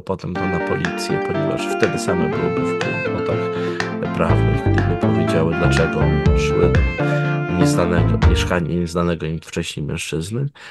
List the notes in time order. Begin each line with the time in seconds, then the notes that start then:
0.35 G3 A#3 D4 G4
0.60 G3 A#3 D4 A#4
0.72 G4
0.85 G3 A#3 D4 F4 A4, finger snap
0.97 A#5
1.09 G3 A#3 D4 G4 D6
1.22 G6
1.34 G3 A#3 D4 E4 G4
1.59 G3 A#3 D4 F4 G4
1.71 G4
1.83 G3 A#3 D4 G4, finger snap
1.95 A#3
2.08 G3 A#3 D4 G4
2.20 A#3
2.32 A2 F3 A3 C4 F4 A4
2.57 A2 F3 A3 C4 F4
2.69 F4
2.81 A2 F3 A3 C4 F4 C5, finger snap
2.94 A5
3.06 A2 F3 A3 C4 D4 A4 C6
3.18 F6
3.31 A2 F3 A3 C4 F4
3.55 A2 F3 A3 C4 F4
3.68 F4
3.80 A2 F3 A3 C4 G4, finger snap
3.92 A3
4.04 A2 F3 A3 C4 F4
4.17 A3
4.29 A1 G3 A3 C#4 E4 G4
4.53 G3 A3 C#4 G4
4.66 G1 E4
4.78 G3 A3 C#4 E4 F4, finger snap
4.90 A4
5.03 A2 G3 A3 C#4 E4 G4 C#5
5.15 E5
5.27 G3 A3 C#4 E4 G4
5.52 G3 A3 C#4 E4 F4
5.64 C#2 E4
5.76 G3 A3 C#4 G4, finger snap
5.89 A3
6.01 D2 F3 A3 C4 D4 G4
6.13 A3
6.26 D2 F3 A4, kick
6.50 F3 A3 C4 F4
6.63 C2 D4
6.75 F3 A3 C4 D4 C5, finger snap, kick
6.87 A4
6.99 D3 F3 A3 C4 D4 F4 C5
7.12 D5
7.24 F3 A3 C4 D4
7.48 F3 A3 C4 D4
7.61 D3 D4
7.73 F3 A3 C4 D4
7.86 A3
7.98 A1 F3 A3 C4 E4
8.10 A3
8.22 G1 D3 G3 A#3 D4 A#4, kick, clap, floor tom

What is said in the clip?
potem to na policję, ponieważ wtedy same byłyby w kłopotach prawnych, gdyby powiedziały, dlaczego szły do nieznanego, mieszkania nieznanego im wcześniej mężczyzny,